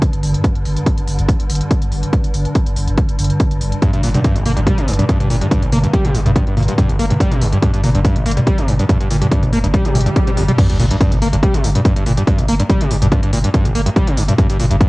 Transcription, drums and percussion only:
0.02 kick, closed hi-hat
0.13 closed hi-hat
0.23 open hi-hat
0.34 closed hi-hat
0.44 kick, closed hi-hat
0.55 closed hi-hat
0.65 open hi-hat
0.77 closed hi-hat
0.86 kick, closed hi-hat
0.98 closed hi-hat
1.08 open hi-hat
1.19 closed hi-hat
1.29 kick, closed hi-hat
1.40 closed hi-hat
1.50 open hi-hat
1.55 closed hi-hat
1.61 closed hi-hat
1.71 kick, closed hi-hat
1.82 closed hi-hat
1.92 open hi-hat
2.03 closed hi-hat
2.13 kick, closed hi-hat
2.24 closed hi-hat
2.34 open hi-hat
2.45 closed hi-hat
2.55 kick, closed hi-hat
2.66 closed hi-hat
2.76 open hi-hat
2.88 closed hi-hat
2.98 kick, closed hi-hat
3.09 closed hi-hat
3.19 open hi-hat
3.24 closed hi-hat
3.30 closed hi-hat
3.40 kick, closed hi-hat
3.51 closed hi-hat
3.61 open hi-hat
3.72 closed hi-hat
3.82 kick, closed hi-hat
3.93 closed hi-hat, mid tom
4.03 open hi-hat
4.14 closed hi-hat, mid tom
4.24 kick, closed hi-hat
4.36 closed hi-hat
4.46 open hi-hat, mid tom
4.57 closed hi-hat
4.67 kick, closed hi-hat, mid tom
4.78 closed hi-hat
4.88 open hi-hat
4.93 closed hi-hat
4.99 closed hi-hat, mid tom
5.09 kick, closed hi-hat
5.20 closed hi-hat, mid tom
5.30 open hi-hat
5.41 closed hi-hat
5.51 kick, closed hi-hat, mid tom
5.62 closed hi-hat
5.72 open hi-hat, mid tom
5.84 closed hi-hat
5.93 kick, closed hi-hat
6.05 closed hi-hat, mid tom
6.15 open hi-hat
6.26 closed hi-hat, mid tom
6.36 kick, closed hi-hat
6.47 closed hi-hat
6.57 open hi-hat, mid tom
6.63 closed hi-hat
6.68 closed hi-hat
6.78 kick, closed hi-hat, mid tom
6.89 closed hi-hat
6.99 open hi-hat
7.10 closed hi-hat, mid tom
7.20 kick, closed hi-hat
7.32 closed hi-hat, mid tom
7.41 open hi-hat
7.53 closed hi-hat
7.62 kick, closed hi-hat, mid tom
7.74 closed hi-hat
7.84 open hi-hat, mid tom
7.95 closed hi-hat
8.05 kick, closed hi-hat
8.16 closed hi-hat, mid tom
8.26 open hi-hat
8.31 closed hi-hat
8.37 closed hi-hat, mid tom
8.47 kick, closed hi-hat
8.58 closed hi-hat
8.68 open hi-hat, mid tom
8.79 closed hi-hat
8.89 kick, closed hi-hat, mid tom
9.01 closed hi-hat
9.11 open hi-hat
9.22 closed hi-hat, mid tom
9.31 kick, closed hi-hat
9.43 closed hi-hat, mid tom
9.53 open hi-hat
9.64 closed hi-hat
9.74 kick, closed hi-hat, mid tom
9.85 closed hi-hat
9.95 open hi-hat, mid tom
10.01 closed hi-hat
10.06 closed hi-hat
10.16 kick, closed hi-hat
10.27 closed hi-hat, mid tom
10.37 open hi-hat
10.48 closed hi-hat, mid tom
10.58 kick, closed hi-hat, crash
10.69 closed hi-hat
10.79 open hi-hat, mid tom
10.91 closed hi-hat
11.01 kick, closed hi-hat
11.12 closed hi-hat, mid tom
11.22 open hi-hat
11.33 closed hi-hat
11.43 kick, closed hi-hat, mid tom
11.54 closed hi-hat
11.64 open hi-hat
11.75 closed hi-hat, mid tom
11.85 kick, closed hi-hat
11.96 closed hi-hat
12.06 open hi-hat, mid tom
12.17 closed hi-hat
12.27 kick, closed hi-hat
12.38 closed hi-hat, mid tom
12.48 open hi-hat
12.60 closed hi-hat
12.69 kick, closed hi-hat, mid tom
12.81 closed hi-hat
12.91 open hi-hat
13.02 closed hi-hat, mid tom
13.12 kick, closed hi-hat
13.23 closed hi-hat
13.33 open hi-hat, mid tom
13.44 closed hi-hat
13.54 kick, closed hi-hat
13.65 closed hi-hat, mid tom
13.75 open hi-hat
13.86 closed hi-hat
13.96 kick, closed hi-hat, mid tom
14.07 closed hi-hat
14.17 open hi-hat
14.29 closed hi-hat, mid tom
14.38 kick, closed hi-hat
14.50 closed hi-hat
14.60 open hi-hat, mid tom
14.71 closed hi-hat
14.81 kick, closed hi-hat

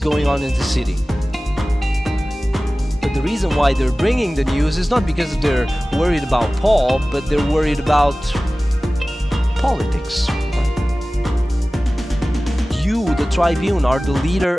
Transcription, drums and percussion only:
0.00 closed hi-hat, shaker
0.12 kick, shaker
0.24 closed hi-hat, shaker
0.37 open hi-hat, shaker
0.49 closed hi-hat, shaker
0.61 kick, clap, shaker
0.73 closed hi-hat, shaker
0.85 open hi-hat, shaker
0.97 closed hi-hat, shaker
1.09 kick, shaker
1.22 closed hi-hat, shaker
1.34 open hi-hat, shaker
1.45 closed hi-hat, shaker
1.58 kick, clap, shaker
1.70 closed hi-hat, shaker
1.82 open hi-hat, shaker
1.94 closed hi-hat, shaker
2.06 kick, shaker
2.18 closed hi-hat, shaker
2.31 open hi-hat, shaker
2.43 closed hi-hat, shaker
2.54 kick, clap, shaker
2.67 closed hi-hat, shaker
2.79 open hi-hat, shaker
2.91 closed hi-hat, shaker
3.03 kick, shaker
3.15 closed hi-hat, shaker
3.27 open hi-hat, shaker
3.39 closed hi-hat, shaker
3.51 kick, clap, shaker
3.63 closed hi-hat, shaker
3.75 open hi-hat, shaker
3.87 closed hi-hat, shaker
3.99 kick, shaker
4.11 closed hi-hat, shaker
4.24 open hi-hat, shaker
4.36 closed hi-hat, shaker
4.48 kick, clap, shaker
4.60 closed hi-hat, shaker
4.72 open hi-hat, shaker
4.84 closed hi-hat, shaker
4.96 kick, shaker
5.08 closed hi-hat, shaker
5.21 open hi-hat, shaker
5.33 closed hi-hat, shaker
5.45 kick, clap, shaker
5.57 closed hi-hat, shaker
5.69 open hi-hat, shaker
5.81 closed hi-hat, shaker
5.93 kick, shaker
6.05 closed hi-hat, shaker
6.17 open hi-hat, shaker
6.29 closed hi-hat, shaker
6.41 kick, clap, shaker
6.54 closed hi-hat, shaker
6.66 open hi-hat, shaker
6.78 closed hi-hat, shaker
6.90 kick, shaker
7.02 closed hi-hat, shaker
7.14 open hi-hat, shaker
7.26 closed hi-hat, shaker
7.38 kick, clap, shaker
7.50 closed hi-hat, shaker
7.63 open hi-hat, shaker
7.75 closed hi-hat, shaker
7.86 kick, shaker
7.99 closed hi-hat, shaker
8.11 open hi-hat, shaker
8.23 closed hi-hat, shaker
8.35 kick, clap, shaker
8.47 closed hi-hat, shaker
8.59 open hi-hat, shaker
8.71 closed hi-hat, shaker
8.83 kick, shaker
8.96 closed hi-hat, shaker
9.08 open hi-hat, shaker
9.20 closed hi-hat, shaker
9.32 kick, clap, shaker
9.44 closed hi-hat, shaker
9.56 open hi-hat, shaker
9.68 closed hi-hat, shaker
9.80 kick, shaker
9.92 closed hi-hat, shaker
10.05 open hi-hat, shaker
10.16 closed hi-hat, shaker
10.28 kick, clap, shaker
10.41 closed hi-hat, shaker
10.53 open hi-hat, shaker
10.65 closed hi-hat, shaker
10.77 kick, shaker
10.89 closed hi-hat, shaker
11.01 open hi-hat, shaker
11.13 closed hi-hat, shaker
11.25 kick, clap, shaker
11.37 closed hi-hat, shaker
11.50 open hi-hat, shaker
11.62 closed hi-hat, shaker
11.74 kick, snare, shaker
11.86 snare, closed hi-hat, shaker
11.98 snare, open hi-hat, shaker
12.10 snare, closed hi-hat, shaker
12.22 kick, snare, shaker
12.34 snare, closed hi-hat, shaker
12.46 snare, open hi-hat, shaker
12.58 snare, closed hi-hat, shaker
12.70 kick, shaker
12.83 closed hi-hat, shaker
12.95 open hi-hat, shaker
13.07 closed hi-hat, shaker
13.19 kick, clap, shaker
13.31 closed hi-hat, shaker
13.43 open hi-hat, shaker
13.55 closed hi-hat, shaker
13.67 kick, shaker
13.79 closed hi-hat, shaker
13.92 open hi-hat, shaker
14.04 closed hi-hat, shaker
14.16 kick, clap, shaker
14.28 closed hi-hat, shaker
14.40 open hi-hat, shaker

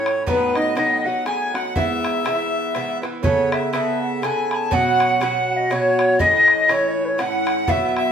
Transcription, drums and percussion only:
0.06 bodhran
0.27 bodhran
0.56 bodhran
0.77 bodhran
1.26 bodhran
1.55 bodhran
1.76 bodhran
2.05 bodhran
2.26 bodhran
2.75 bodhran
3.03 bodhran
3.24 bodhran
3.52 bodhran
3.74 bodhran
4.23 bodhran
4.51 bodhran
4.72 bodhran
5.00 bodhran
5.21 bodhran
5.71 bodhran
5.99 bodhran
6.20 bodhran
6.48 bodhran
6.69 bodhran
7.19 bodhran
7.47 bodhran
7.68 bodhran
7.97 bodhran

